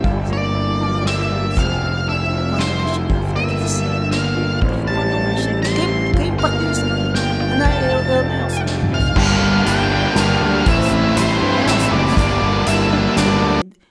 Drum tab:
CC |------------------|------------------|------------------|------------------|
RD |------x--------x--|x-----x--------x--|------x--------x--|x-----x--------x--|
HH |------------------|------------------|------------------|------------------|
SD |------------o-----|------------o-----|------------o-----|------------o-----|
T2 |------------------|------------------|------------------|------------------|
FT |------------------|------------------|------------------|------------------|
BD |o-----------------|o-----------------|o-----------------|o-----------------|

CC |------------------|------------------|x-----------------|------------------|
RD |------x-----x--x--|------x-----------|------------------|------------------|
HH |------------------|------------------|------x-----x-----|x-----x-----x-----|
SD |------------o-----|------------o-----|------------o-----|------------o-----|
T2 |------------------|--------------o---|------------------|------------------|
FT |------------------|----------------o-|------------------|------------------|
BD |o-----------------|o-----------------|o-----------------|o-----------------|

CC |------------------|
RD |------------------|
HH |x-----x-----x-----|
SD |------------o-----|
T2 |------------------|
FT |------------------|
BD |o-----------------|